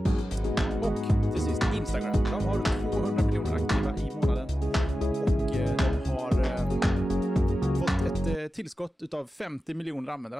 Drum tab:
CC |x---------------|----------------|----------------|----------------|
HH |xxxxxxxxxxxxxxxx|xxxxxxxxxxxxxxxx|xxxxxxxxxxxxxxxx|xxxxxxxxxxxxxxxx|
CP |----x-------x---|-x--x-------x---|----x-------x---|-x--x-------x---|
BD |o---o---o---o---|o---o---o---o---|o---o---o---o---|o---o---o---o---|